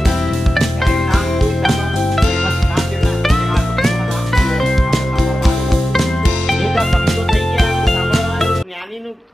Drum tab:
CC |----------------|x---------------|--------------x-|----------------|
HH |o-o-o-o-o-o-o-o-|--o-o-o-o-o-o-o-|o-o-o-o-o-o-o---|--o-o-o-o-o-o-o-|
SD |----o-------o--o|----o-------o--o|----o-------o---|----o-------o--o|
BD |o--o--o-o-o-----|o--o--o-o-o-----|o--o--o-o-o---o-|---o--o-o-o-----|